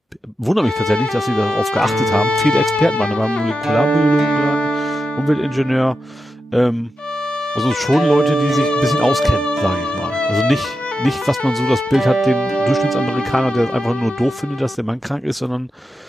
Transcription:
0.60 erhu A4
1.08 erhu G4
1.77 erhu B4
1.82 guzheng A2
1.86 erhu A4
3.02 erhu G4
3.21 erhu G4
3.38 erhu E4
3.51 erhu D4
3.63 guzheng D3, erhu D4
4.19 guzheng A3
7.00 erhu D5
7.71 erhu B4
7.93 guzheng D3, erhu D5
8.49 guzheng A3
9.04 guzheng D4
9.57 guzheng E4
10.12 erhu E5
10.32 erhu E5
10.50 erhu D5
10.65 erhu B4
10.78 erhu B4
10.92 erhu A4
11.05 erhu G4
11.22 erhu B4
11.40 erhu A4
11.94 guzheng G3, erhu G4
12.49 guzheng D4

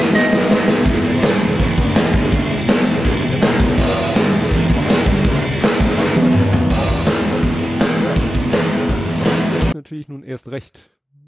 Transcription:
Already playing: distorted electric guitar A2 E3 A3
0.13 distorted electric guitar B2 F#3 B3, electric slide guitar D#5, snare
0.33 distorted electric guitar B2 F#3 B3, snare
0.48 distorted electric guitar B2 F#3 B3, snare, clap
0.68 distorted electric guitar B2 F#3 B3, snare
0.86 distorted electric guitar E2 B2 E3, kick, open hi-hat
1.05 open hi-hat
1.22 distorted electric guitar G2 D3 G3, snare, clap, open hi-hat
1.32 snare
1.40 distorted electric guitar E2 B2, open hi-hat
1.52 snare
1.59 distorted electric guitar E2 B2 E3, kick, clap, open hi-hat
1.78 distorted electric guitar D3 A3 D4, kick, open hi-hat
1.95 distorted electric guitar E2 B2, snare, clap, open hi-hat
2.14 distorted electric guitar G2 D3 G3, kick, open hi-hat
2.32 distorted electric guitar D3 A3 D4, kick, open hi-hat
2.51 distorted electric guitar E2 B2, open hi-hat
2.68 distorted electric guitar B2 F#3 B3, snare, clap, open hi-hat
2.79 snare
2.86 distorted electric guitar E2 B2, open hi-hat
2.97 snare
3.04 distorted electric guitar D3 A3 D4, kick, clap, open hi-hat
3.24 distorted electric guitar E2 B2, open hi-hat
3.40 distorted electric guitar E2 B2, snare, clap, open hi-hat
3.59 distorted electric guitar E2 B2 E3, kick, open hi-hat
3.77 distorted electric guitar E2 B2 E3, kick, crash
3.96 open hi-hat
4.14 distorted electric guitar G2 D3 G3, snare, clap, open hi-hat
4.26 snare
4.33 distorted electric guitar E2 B2, open hi-hat
4.43 snare
4.51 distorted electric guitar E2 B2 E3, kick, clap, open hi-hat
4.70 distorted electric guitar D3 A3 D4, kick, open hi-hat
4.87 distorted electric guitar E2 B2, snare, clap, open hi-hat
5.06 distorted electric guitar G2 D3 G3, kick, open hi-hat
5.25 distorted electric guitar D3 A3 D4, kick, open hi-hat
5.44 distorted electric guitar E2 B2, open hi-hat
5.59 distorted electric guitar B2 F#3, clap, open hi-hat
5.64 distorted electric guitar B3, snare
5.73 snare
5.79 distorted electric guitar A2 E3 A3, kick, open hi-hat
5.91 snare
5.97 distorted electric guitar D3 A3 D4, snare, clap
6.16 distorted electric guitar B2 F#3 B3, high tom
6.33 clap, mid tom
6.53 floor tom
6.70 distorted electric guitar E2 B2, kick, crash
6.74 distorted electric guitar E3
6.88 kick
7.06 distorted electric guitar E2 B2, snare, clap, open hi-hat
7.10 distorted electric guitar E3
7.26 distorted electric guitar B2 E3
7.43 distorted electric guitar E2, kick, open hi-hat
7.47 distorted electric guitar B2 E3
7.61 distorted electric guitar B2 E3
7.79 snare, clap, open hi-hat
7.97 distorted electric guitar B2 E3
8.15 distorted electric guitar E2 B2 E3, kick, open hi-hat
8.35 kick
8.51 distorted electric guitar E2 B2 E3, snare, clap, open hi-hat
8.70 distorted electric guitar E3, clap
8.74 distorted electric guitar B2
8.88 distorted electric guitar E2 B2 E3, kick, open hi-hat
9.07 distorted electric guitar E3
9.11 distorted electric guitar B2
9.17 snare
9.25 snare, clap, open hi-hat
9.45 distorted electric guitar B2 E3
9.53 snare
9.61 distorted electric guitar E2 B2, kick, crash
9.66 distorted electric guitar E3

